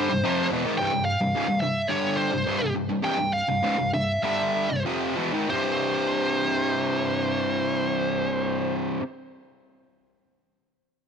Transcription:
Already playing: distorted electric guitar D3 G3, lead electric guitar C5
0.10 distorted electric guitar C2 G2
0.24 distorted electric guitar F2 C3 F3
0.51 distorted electric guitar E2 B2
0.65 distorted electric guitar G#2 D#3
0.78 distorted electric guitar C2 G2, lead electric guitar G5
0.93 distorted electric guitar C2 G2
1.05 lead electric guitar F5
1.21 distorted electric guitar C2 G2
1.35 distorted electric guitar C#2 G#2
1.48 distorted electric guitar C2 G2
1.60 distorted electric guitar C2 G2, lead electric guitar E5
1.88 distorted electric guitar G2 D3 G3, lead electric guitar C#5
2.17 lead electric guitar C5
2.33 distorted electric guitar C2 G2
2.46 distorted electric guitar C2 G2
2.61 distorted electric guitar C2 G2
2.75 distorted electric guitar C2 G2
2.89 distorted electric guitar C2 G2
3.03 distorted electric guitar C2 G2, lead electric guitar G5
3.18 distorted electric guitar C2 G2
3.33 lead electric guitar F5
3.48 distorted electric guitar C2 G2
3.63 distorted electric guitar C#2 G#2
3.78 distorted electric guitar C2 G2
3.93 distorted electric guitar C2 G2, lead electric guitar E5
4.23 distorted electric guitar G2 D3 G3, lead electric guitar E5
4.70 distorted electric guitar C2 G2
4.85 distorted electric guitar F2 C3 F3
5.16 distorted electric guitar E2 B2
5.33 distorted electric guitar G#2 D#3
5.49 distorted electric guitar C2 G2, lead electric guitar C5
5.53 distorted electric guitar C3

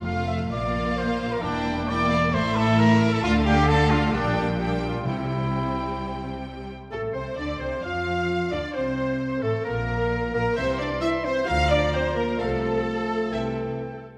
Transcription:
Already playing: double bass section F1, timpani F2, cello section F2
0.04 viola section A3, violin section F4 F5, trumpet section F5
0.28 trumpet section E5
0.51 double bass section A#1, cello section A#2, viola section A#3, violin section F4 F5, trumpet section D5
0.97 trumpet section C5
1.32 trumpet section A#4
1.41 double bass section E1, cello section E2, viola section A#3, trumpet section D4, violin section E4 G5
1.87 viola section A#3, violin section E4 G5, trumpet section D5
2.11 violin section F5
2.33 double bass section A1, cello section A2, viola section A3, violin section E4 E5, trumpet section C5
2.56 trumpet section A4
2.79 trumpet section A#4
3.13 trumpet section A4
3.23 double bass section D2, cello section D3, viola section A3, violin section D4 F5, trumpet section F4
3.45 trumpet section G4
3.68 viola section A3, violin section D4 F5, trumpet section A4
3.91 trumpet section F4
4.13 double bass section A#1, cello section A#2, viola section G3, trumpet section D4, violin section D4 G5
4.36 trumpet section D4
4.59 viola section G3, violin section D4 G5, trumpet section G4
4.82 trumpet section F4
5.05 double bass section C2, timpani C3, cello section C3, viola section G3, violin section C4 G5, trumpet section E4
6.91 double bass section A1, cello section A2, bassoon A3, french horn section A3, flute A4, oboe A4, viola section A4, clarinet A4, violin section A4
7.13 double bass section C2, cello section C3, bassoon C4, french horn section C4, oboe C5, violin section C5, flute C5, viola section C5, clarinet C5
7.37 double bass section D2, cello section D3, bassoon D4, french horn section D4, viola section D5, oboe D5, violin section D5, flute D5, clarinet D5
7.59 double bass section C2, cello section C3, french horn section C4, bassoon C4, violin section C5, viola section C5, flute C5, clarinet C5, oboe C5
7.83 double bass section F2, cello section F3, bassoon F4, french horn section F4, flute F5, viola section F5, clarinet F5, violin section F5, oboe F5
8.50 double bass section D2, cello section D3, bassoon D4, french horn section D4, flute D5, violin section D5, clarinet D5, viola section D5, oboe D5
8.73 double bass section C2, cello section C3, bassoon C4, french horn section C4, clarinet C5, flute C5, oboe C5, violin section C5, viola section C5
9.41 double bass section A1, cello section A2, bassoon A3, french horn section A3, viola section A4, violin section A4, clarinet A4, flute A4, oboe A4
9.64 double bass section A#1, cello section A#2, bassoon A#3, french horn section A#3, violin section A#4, clarinet A#4, flute A#4, oboe A#4, viola section A#4
10.32 double bass section A#1, cello section A#2, french horn section A#3, bassoon A#3, violin section A#4, viola section A#4, flute A#4, oboe A#4, clarinet A#4
10.56 double bass section C2, cello section C3, bassoon E3, french horn section C4, viola section C5, violin section C5 E5, clarinet C5, flute C5, oboe C6
10.79 french horn section D4, clarinet D5, violin section D5, flute D5, viola section D5
11.01 french horn section E4, viola section E5, clarinet E5, violin section E5, flute E5
11.24 french horn section C4, flute C5, violin section C5, clarinet C5, viola section C5
11.45 double bass section D2, cello section D3, bassoon F3, french horn section F4, violin section F5, viola section F5, flute F5, clarinet F5, oboe A#5
11.70 french horn section D4, viola section D5, violin section D5, flute D5, clarinet D5
11.92 french horn section C4, violin section C5, clarinet C5, viola section C5, flute C5
12.15 french horn section A#3, violin section A#4, viola section A#4, flute A#4, clarinet A#4
12.38 double bass section C2, cello section C3, french horn section A3, clarinet A4, viola section A4, flute A4, violin section A4 F5, oboe A5
13.32 double bass section C2, cello section C3, bassoon E3, violin section E5, oboe G5

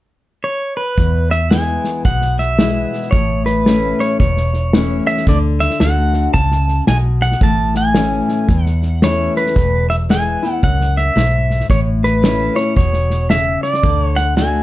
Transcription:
0.44 pedal steel guitar C#5
0.77 pedal steel guitar B4
0.98 fingered electric bass E2, steel-string acoustic guitar E2, kick, snare
1.31 pedal steel guitar E5, snare
1.51 steel-string acoustic guitar E3 G#3 B3 E4, pedal steel guitar G#5, snare, hi-hat pedal
1.84 snare
2.05 fingered electric bass B1, steel-string acoustic guitar B2, pedal steel guitar F#5, kick, snare
2.21 snare
2.39 pedal steel guitar E5, snare
2.58 steel-string acoustic guitar E3 G#3 B3 E4, snare, hi-hat pedal
2.93 snare
3.02 snare
3.11 fingered electric bass A1, steel-string acoustic guitar A2, pedal steel guitar C#5, kick, snare
3.46 pedal steel guitar B4, snare
3.66 steel-string acoustic guitar E3 A3 C#4 E4, snare, hi-hat pedal
4.00 pedal steel guitar C#5, snare
4.20 fingered electric bass E1, steel-string acoustic guitar E2, pedal steel guitar C#5, kick, snare
4.37 snare
4.53 snare
4.73 steel-string acoustic guitar E3 A3 C#4 E4, snare, hi-hat pedal
5.07 pedal steel guitar E5, snare
5.17 snare
5.27 fingered electric bass D2, steel-string acoustic guitar D3, pedal steel guitar D5, kick, snare
5.60 pedal steel guitar E5, snare
5.70 snare
5.80 fingered electric bass D2, steel-string acoustic guitar D3 A3 D4 F#4, pedal steel guitar F#5, snare, hi-hat pedal
6.13 snare
6.34 fingered electric bass C#2, steel-string acoustic guitar C#3, pedal steel guitar A5, kick, snare
6.51 snare
6.68 snare
6.87 fingered electric bass B1, steel-string acoustic guitar B2, pedal steel guitar G#5, snare, hi-hat pedal
7.21 pedal steel guitar F#5, snare
7.32 snare
7.41 fingered electric bass A1, steel-string acoustic guitar A2, pedal steel guitar A5, kick, snare
7.75 pedal steel guitar G#5, snare
7.95 steel-string acoustic guitar E3 A3 C#4 E4, snare, hi-hat pedal
8.29 snare
8.49 fingered electric bass E2, steel-string acoustic guitar E2, kick, snare
8.65 pedal steel guitar F#5, snare
8.82 snare
9.02 steel-string acoustic guitar E3 A3 C#4 E4, pedal steel guitar C#5, snare, hi-hat pedal
9.36 pedal steel guitar B4, snare
9.46 snare
9.56 fingered electric bass E1, steel-string acoustic guitar E2, kick, snare
9.90 pedal steel guitar E5, snare
10.09 steel-string acoustic guitar E3 G#3 B3 E4, pedal steel guitar G#5, snare, hi-hat pedal
10.43 steel-string acoustic guitar B3 E4, snare
10.63 fingered electric bass C#2, steel-string acoustic guitar F#2, pedal steel guitar F#5, kick, snare
10.81 snare
10.97 pedal steel guitar E5, snare
11.16 fingered electric bass B1, steel-string acoustic guitar G#2, snare, hi-hat pedal
11.50 snare
11.60 snare
11.69 fingered electric bass A1, steel-string acoustic guitar A2, pedal steel guitar C#5, kick, snare
12.03 pedal steel guitar B4, snare
12.22 steel-string acoustic guitar E3 A3 C#4 E4, snare, hi-hat pedal
12.55 steel-string acoustic guitar C#4 E4, pedal steel guitar C#5, snare
12.76 fingered electric bass E1, steel-string acoustic guitar B2, pedal steel guitar C#5, kick, snare
12.93 snare
13.10 snare
13.30 steel-string acoustic guitar C#3, pedal steel guitar E5, snare, hi-hat pedal
13.63 pedal steel guitar D5, snare
13.73 snare
13.83 fingered electric bass D2, steel-string acoustic guitar D3, kick, snare
14.03 pedal steel guitar C#5
14.16 pedal steel guitar F#5, snare
14.36 steel-string acoustic guitar D3 A3 D4 F#4, pedal steel guitar G#5, snare, hi-hat pedal

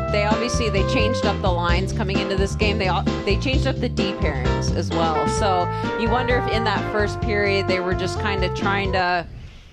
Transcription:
Already playing: reed electric piano C3 A#3 E4 G4 A#4, trumpet E5
0.08 fingered electric bass D2, closed hi-hat
0.30 clean electric guitar A#3 E4 G4 C5, reed electric piano A#3 E4 G4 C5, trumpet D5, snare, closed hi-hat, tambourine
0.54 fingered electric bass E2, kick, closed hi-hat
0.65 fingered electric bass D2, snare
0.77 fingered electric bass C2, reed electric piano A#3 E4 G4 C5, trumpet C5, kick, closed hi-hat, tambourine
1.00 fingered electric bass G2, kick, closed hi-hat
1.11 closed hi-hat
1.22 fingered electric bass E2, clean electric guitar A#3 E4 G4 C5, reed electric piano A#3 E4 G4 C5, snare, closed hi-hat, tambourine
1.46 fingered electric bass A#1, kick, closed hi-hat
1.68 fingered electric bass C2, reed electric piano C3 A#3 E4 G4 D5, kick, closed hi-hat, tambourine
1.92 fingered electric bass D2, closed hi-hat
2.14 clean electric guitar A#3 E4 G4 C5, reed electric piano A#3 E4 G4 C5, snare, closed hi-hat, tambourine
2.38 fingered electric bass E2, kick, closed hi-hat
2.50 fingered electric bass D2
2.60 fingered electric bass E2, reed electric piano A#3 E4 G4 C5, kick, closed hi-hat, tambourine
2.84 fingered electric bass D2, closed hi-hat
2.95 closed hi-hat
3.06 clean electric guitar A#3 E4 G4 C5, reed electric piano A#3 E4 G4 C5, snare, closed hi-hat, tambourine
3.19 snare
3.30 fingered electric bass A#1, kick, closed hi-hat
3.42 snare, closed hi-hat
3.52 fingered electric bass C2, reed electric piano C3 A#3 E4 G4 C5, kick, closed hi-hat, tambourine
3.76 fingered electric bass D2, closed hi-hat
3.98 clean electric guitar A#3 E4 G4 C5, reed electric piano A#3 E4 G4 C5, snare, closed hi-hat, tambourine
4.22 fingered electric bass E2, horn section G3 E4 A#4, kick, closed hi-hat
4.34 fingered electric bass D2, snare
4.45 fingered electric bass C2, horn section G3 E4 A#4, reed electric piano A#3 E4 G4 C5, kick, closed hi-hat, tambourine
4.68 fingered electric bass G2, kick, closed hi-hat
4.79 closed hi-hat
4.91 fingered electric bass E2, clean electric guitar A#3 E4 G4 C5, reed electric piano A#3 E4 G4 A4, tambourine
5.03 snare
5.15 trumpet A4
5.26 fingered electric bass C2, snare
5.37 fingered electric bass G1, reed electric piano G2 A#3 G4 A4 D5, kick, closed hi-hat
5.60 fingered electric bass A1, horn section A3 A4, closed hi-hat
5.83 horn section A#3 A#4, clean electric guitar A#3 D4 A4 D5, reed electric piano A#3 G4 A4 C5, trumpet A#4, snare, closed hi-hat
6.05 fingered electric bass A#1, reed electric piano A#3 G4 A4 F5, horn section D4 D5, kick, closed hi-hat
6.18 fingered electric bass A1
6.29 fingered electric bass A#1, reed electric piano A#3 G4 A4 D5, horn section A#3 A#4, trumpet G4, kick, closed hi-hat
6.52 fingered electric bass A1, kick, closed hi-hat
6.75 clean electric guitar A#3 D4 A4 D5, reed electric piano A#3 G4 A4 E5, horn section C4 C5, trumpet F4, snare, closed hi-hat
6.99 fingered electric bass G1, kick, closed hi-hat
7.22 fingered electric bass F1, reed electric piano C4 F4 A4 F5, trumpet F4, kick, closed hi-hat
7.46 fingered electric bass G1, closed hi-hat
7.67 clean electric guitar C4 F4 A4 C5, reed electric piano C4 F4 A4 D5, snare, closed hi-hat
7.92 fingered electric bass A1, reed electric piano C4 F4 A4 E5, kick, closed hi-hat
8.04 fingered electric bass G1, snare
8.15 fingered electric bass F1, reed electric piano C4 F4 A4 F5, trumpet A4, closed hi-hat
8.38 fingered electric bass C2, kick, closed hi-hat
8.61 fingered electric bass A1, clean electric guitar C4 F4 A4 C5, reed electric piano C4 F4 A4 F5, snare, closed hi-hat
8.85 fingered electric bass F1, trumpet C5, kick, closed hi-hat
8.97 snare

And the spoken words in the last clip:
they obviously they changed up the lines coming into this game. They they changed up the D pairings as well. So you wonder if in that first period they were just kind of trying to